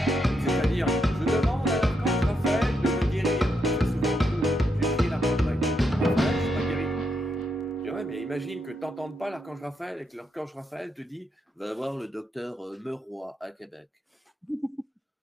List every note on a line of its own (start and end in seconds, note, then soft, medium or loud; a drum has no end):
0.00 0.26 F#1 loud
0.07 0.18 A#3 medium
0.07 0.17 C#4 medium
0.07 0.18 C#4 medium
0.07 0.17 F#4 medium
0.07 0.18 F#4 medium
0.07 0.19 A#4 loud
0.07 0.18 A#4 loud
0.07 closed hi-hat medium
0.24 0.44 C#2 loud
0.24 kick loud
0.24 cross-stick loud
0.47 0.62 B1 medium
0.47 0.58 A#3 medium
0.47 0.56 C#4 medium
0.47 0.58 C#4 medium
0.47 0.57 F#4 medium
0.47 0.58 F#4 medium
0.47 0.58 A#4 loud
0.47 0.57 A#4 medium
0.47 closed hi-hat medium
0.64 0.98 A#1 medium
0.64 kick loud
0.86 0.97 A#3 loud
0.86 0.97 C#4 medium
0.86 0.96 C#4 medium
0.86 0.97 F#4 medium
0.86 0.98 A#4 loud
0.86 0.97 A#4 medium
0.86 closed hi-hat loud
1.04 1.24 G#1 medium
1.04 kick loud
1.04 cross-stick loud
1.26 1.41 F1 medium
1.26 1.37 A#3 medium
1.26 1.36 C#4 medium
1.26 1.37 C#4 medium
1.26 1.36 F#4 medium
1.26 1.38 F#4 medium
1.26 1.36 A#4 medium
1.26 1.38 A#4 loud
1.26 closed hi-hat medium
1.43 1.77 F#1 loud
1.43 kick loud
1.65 1.76 A#3 medium
1.65 1.75 C#4 medium
1.65 1.77 C#4 medium
1.65 1.77 F#4 medium
1.65 1.76 F#4 medium
1.65 1.77 A#4 loud
1.65 1.76 A#4 medium
1.65 closed hi-hat loud
1.83 2.03 G#1 medium
1.83 kick loud
1.83 cross-stick loud
2.05 2.20 A#1 medium
2.05 2.16 A#3 loud
2.05 2.15 C#4 medium
2.05 2.17 C#4 medium
2.05 2.15 F#4 medium
2.05 2.17 F#4 medium
2.05 2.16 A#4 medium
2.05 2.17 A#4 loud
2.05 closed hi-hat loud
2.22 2.56 F#1 medium
2.22 kick loud
2.44 2.56 A#3 loud
2.44 2.54 C#4 medium
2.44 2.56 C#4 medium
2.44 2.55 F#4 medium
2.44 2.56 F#4 medium
2.44 2.55 A#4 medium
2.44 2.56 A#4 loud
2.44 closed hi-hat loud
2.62 2.96 C#2 medium
2.62 kick loud
2.62 cross-stick loud
2.84 2.95 A#3 loud
2.84 2.94 C#4 medium
2.84 2.96 C#4 medium
2.84 2.96 F#4 medium
2.84 2.95 F#4 medium
2.84 2.96 A#4 loud
2.84 2.95 A#4 medium
2.84 closed hi-hat medium
3.02 3.35 G#1 loud
3.02 kick loud
3.24 3.35 B3 medium
3.24 3.34 D#4 medium
3.24 3.35 D#4 medium
3.24 3.35 G#4 medium
3.24 3.34 G#4 medium
3.24 3.36 B4 loud
3.24 3.35 B4 medium
3.24 closed hi-hat medium
3.41 3.75 A#1 medium
3.41 kick loud
3.41 cross-stick loud
3.63 3.75 B3 loud
3.63 3.73 D#4 medium
3.63 3.75 D#4 medium
3.63 3.74 G#4 medium
3.63 3.75 G#4 medium
3.63 3.75 B4 loud
3.63 3.74 B4 medium
3.63 closed hi-hat medium
3.81 4.14 B1 loud
3.81 kick loud
4.03 4.14 B3 medium
4.03 4.13 D#4 medium
4.03 4.14 D#4 medium
4.03 4.13 G#4 medium
4.03 4.15 G#4 medium
4.03 4.15 B4 loud
4.03 4.14 B4 medium
4.03 closed hi-hat loud
4.20 4.40 G#1 medium
4.20 kick loud
4.20 cross-stick loud
4.42 4.58 F#1 medium
4.42 4.54 B3 medium
4.42 4.52 D#4 medium
4.42 4.54 D#4 medium
4.42 4.53 G#4 medium
4.42 4.54 G#4 medium
4.42 4.53 B4 medium
4.42 4.55 B4 loud
4.42 closed hi-hat medium
4.60 4.94 G#1 loud
4.60 kick loud
4.82 4.94 B3 medium
4.82 4.92 D#4 medium
4.82 4.94 D#4 medium
4.82 4.93 G#4 medium
4.82 4.94 G#4 medium
4.82 4.94 B4 loud
4.82 4.93 B4 medium
4.82 closed hi-hat medium
4.99 5.19 A#1 medium
4.99 kick loud
4.99 cross-stick loud
5.22 5.37 B1 medium
5.22 5.33 B3 medium
5.22 5.32 D#4 medium
5.22 5.33 D#4 medium
5.22 5.33 G#4 medium
5.22 5.32 G#4 medium
5.22 5.34 B4 loud
5.22 5.33 B4 medium
5.22 closed hi-hat medium
5.39 5.73 D#2 loud
5.39 kick loud
5.62 5.73 B3 medium
5.62 5.71 D#4 medium
5.62 5.73 D#4 medium
5.62 5.72 G#4 medium
5.62 5.73 G#4 medium
5.62 5.73 B4 loud
5.62 5.72 B4 loud
5.62 closed hi-hat loud
5.79 5.99 C#2 medium
5.79 kick loud
5.79 snare medium
5.92 mid tom medium
6.01 6.16 F1 medium
6.01 6.12 B3 medium
6.01 6.11 D#4 medium
6.01 6.13 D#4 medium
6.01 6.12 G#4 medium
6.01 6.13 G#4 medium
6.01 6.13 B4 loud
6.01 6.12 B4 medium
6.01 floor tom loud
6.17 9.23 F#1 loud
6.17 9.23 A#3 medium
6.17 9.67 C#4 medium
6.17 9.23 C#4 medium
6.17 9.23 F#4 medium
6.17 9.69 F#4 medium
6.17 9.24 A#4 medium
6.17 snare loud
6.17 floor tom medium
6.17 crash medium
6.21 9.71 A#4 loud